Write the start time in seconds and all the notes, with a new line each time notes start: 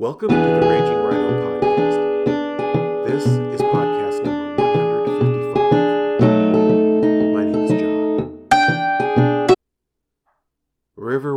0.29 E2 E3 B3 D4 G#4
0.61 G#4
0.79 E3
1.11 D4
1.29 B2
1.62 G#4
1.77 E3 D4
2.26 E2 D4
2.59 G#4
2.74 E3
3.08 D4
3.25 B2
3.60 G#4
3.73 E3 D4
4.24 E2 D4
4.58 G#4
4.75 E3
5.07 D4
5.21 B2
5.55 G#4
5.71 E3 D4
6.19 B2 F#3 A3 D#4 A4
6.54 A4
6.69 F#3
7.03 D#4
7.20 F#2
7.54 A4
7.69 F#3 D#4
8.18 E2
8.51 D4 G5
8.68 E3
9.00 G#4
9.16 B2 D4
9.49 F#4 E5